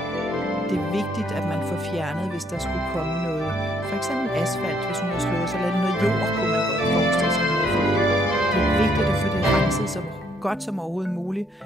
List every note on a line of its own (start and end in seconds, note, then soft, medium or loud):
0.00 0.76 F1 medium
0.00 0.76 F2 medium
0.00 0.75 A3 medium
0.00 0.74 D4 medium
0.00 0.75 D4 medium
0.00 0.75 A4 medium
0.00 0.76 A4 medium
0.00 0.33 B4 medium
0.00 0.32 D5 medium
0.00 0.33 D5 medium
0.00 0.76 F5 medium
0.00 0.32 D6 medium
0.32 0.76 A4 medium
0.32 0.74 C5 medium
0.32 0.75 C5 medium
0.32 0.74 C6 medium
0.75 2.30 G1 medium
0.75 1.38 G2 medium
0.75 2.30 G2 medium
0.75 1.20 G3 medium
0.75 1.19 D4 soft
0.75 1.19 D4 medium
0.75 1.19 G4 soft
0.75 1.19 G4 medium
0.75 2.28 G4 medium
0.75 1.19 C5 medium
0.75 1.18 G5 medium
0.75 1.19 C6 medium
1.19 2.30 G3 medium
1.19 2.29 D4 soft
1.19 2.31 D4 soft
1.19 2.30 D4 medium
1.19 2.31 G4 soft
1.19 2.29 G4 soft
1.19 2.29 B4 medium
1.19 2.31 B4 medium
1.19 2.29 G5 soft
1.19 2.31 B5 medium
2.30 2.40 D5 medium
2.30 2.53 D5 medium
2.30 2.38 D6 medium
2.52 2.90 C2 medium
2.52 2.90 C3 medium
2.52 5.90 G3 medium
2.52 2.94 E4 medium
2.52 4.22 E4 medium
2.52 2.94 G4 medium
2.52 2.94 A4 medium
2.52 2.95 C5 medium
2.52 2.96 C5 medium
2.52 2.94 G5 medium
2.52 2.96 C6 medium
2.96 3.81 E4 medium
2.96 3.05 E4 soft
2.96 3.81 G4 medium
2.96 3.40 G4 medium
2.96 3.06 G4 soft
2.96 3.39 E5 medium
2.96 3.40 E5 medium
2.96 3.81 G5 medium
2.96 3.39 E6 medium
3.39 3.76 G1 medium
3.39 3.76 G2 medium
3.39 3.83 A4 medium
3.39 3.81 D5 medium
3.39 3.82 D5 medium
3.39 3.82 D6 medium
3.81 4.27 E4 medium
3.81 3.91 E4 medium
3.81 4.68 G4 medium
3.81 4.25 G4 medium
3.81 3.91 G4 soft
3.81 4.27 C5 medium
3.81 4.25 C5 medium
3.81 4.24 G5 medium
3.81 4.25 C6 medium
4.25 4.62 B1 medium
4.25 4.62 B2 medium
4.25 5.52 D4 medium
4.25 5.49 G4 medium
4.25 5.91 G4 medium
4.25 4.57 D5 medium
4.25 4.58 D5 medium
4.25 5.49 G5 medium
4.25 4.58 D6 medium
4.57 4.91 C5 medium
4.57 4.89 C5 medium
4.57 4.89 C6 medium
4.69 4.77 D4 medium
4.69 4.77 G4 medium
4.69 5.52 E5 medium
4.88 5.12 B4 medium
4.88 4.99 B4 medium
4.88 5.10 B5 medium
5.10 5.45 B1 medium
5.10 5.45 B2 medium
5.10 5.53 A4 medium
5.10 5.51 A4 medium
5.10 5.51 A5 medium
5.51 5.93 D4 medium
5.51 5.61 D4 medium
5.51 5.72 G4 medium
5.51 5.62 G4 medium
5.51 5.96 G4 medium
5.51 5.61 G4 medium
5.51 5.94 D5 medium
5.51 5.73 G5 loud
5.51 5.93 G5 medium
5.72 5.94 D5 medium
5.72 5.83 D5 medium
5.72 5.94 D6 loud
5.93 6.30 A1 medium
5.93 6.30 A2 medium
5.93 7.61 A3 medium
5.93 6.36 A3 medium
5.93 6.78 E4 medium
5.93 6.37 A4 medium
5.93 6.36 C5 loud
5.93 6.36 C5 medium
5.93 6.37 C5 medium
5.93 6.35 E5 medium
5.93 6.36 C6 loud
6.35 6.78 A3 medium
6.35 6.45 E4 medium
6.35 6.45 A4 medium
6.35 6.79 A4 medium
6.35 6.79 B4 medium
6.35 6.78 E5 medium
6.35 6.77 E5 loud
6.35 6.79 E5 loud
6.35 6.79 E6 loud
6.78 7.15 F1 loud
6.78 7.15 F2 loud
6.78 7.21 A3 medium
6.78 9.17 F4 medium
6.78 7.21 A4 loud
6.78 7.21 A4 medium
6.78 7.22 D5 loud
6.78 7.21 D5 loud
6.78 7.21 F5 medium
6.78 7.21 D6 loud
7.19 7.66 A3 medium
7.19 7.30 F4 medium
7.19 7.66 A4 medium
7.19 7.30 A4 medium
7.19 7.65 C5 loud
7.19 7.64 C5 medium
7.19 7.64 C5 loud
7.19 7.64 F5 medium
7.19 7.62 C6 loud
7.63 8.01 G1 loud
7.63 8.01 G2 loud
7.63 7.71 G2 soft
7.63 8.52 G3 medium
7.63 9.19 G#3 loud
7.63 8.08 G4 medium
7.63 8.52 G#4 loud
7.63 7.98 B4 loud
7.63 7.97 B4 loud
7.63 8.51 F5 medium
7.63 7.96 B5 loud
7.72 7.78 G2 soft
7.88 7.94 G2 soft
7.95 8.02 G2 soft
7.95 8.30 D5 loud
7.95 8.30 D6 loud
8.03 8.09 G2 soft
8.08 8.17 G2 medium
8.08 8.17 F4 medium
8.08 8.17 G#4 medium
8.08 8.52 B4 loud
8.18 8.25 G2 medium
8.26 8.33 G2 medium
8.26 8.52 C6 loud
8.30 8.40 G2 medium
8.30 8.53 C5 loud
8.30 8.54 C5 loud
8.41 8.48 G2 medium
8.49 8.90 D2 loud
8.49 8.90 D2 medium
8.49 8.55 G2 medium
8.49 8.85 G3 medium
8.49 8.96 G#4 medium
8.49 8.98 B4 loud
8.49 8.99 B4 loud
8.49 8.97 D5 loud
8.49 8.97 F5 medium
8.49 8.55 B5 loud
8.56 8.63 G2 medium
8.56 8.67 C6 loud
8.64 8.71 G2 medium
8.64 8.97 B5 loud
8.72 8.79 G2 medium
8.80 8.87 G2 medium
8.88 8.95 G2 medium
8.96 9.04 G2 medium
8.96 9.09 G3 medium
8.96 9.06 F4 medium
8.96 9.08 G#4 medium
8.96 9.06 G#4 medium
8.96 9.21 B4 medium
8.96 9.43 D5 medium
8.96 9.21 F5 medium
8.96 9.44 D6 loud
9.05 9.12 G2 loud
9.13 9.20 G2 loud
9.21 9.28 G2 loud
9.29 9.36 G2 loud
9.37 9.44 G2 loud
9.44 9.70 C2 medium
9.44 9.69 C3 loud
9.44 9.66 C3 loud
9.44 9.63 G3 medium
9.44 9.70 G3 medium
9.44 9.69 C4 medium
9.44 9.63 E4 loud
9.44 9.69 E4 medium
9.44 9.69 G4 medium
9.44 9.63 G4 medium
9.44 9.63 C5 medium
9.44 9.69 E5 medium
9.44 9.69 C6 loud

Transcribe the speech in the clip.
Det er vigtigt, at man får fjernet, hvis der skulle komme noget, for eksempel asfalt, hvis hun havde slået sig, eller noget jord, kunne man godt forestille sig, hun havde fået i. Det er vigtigt at få det renset så godt som overhovedet muligt,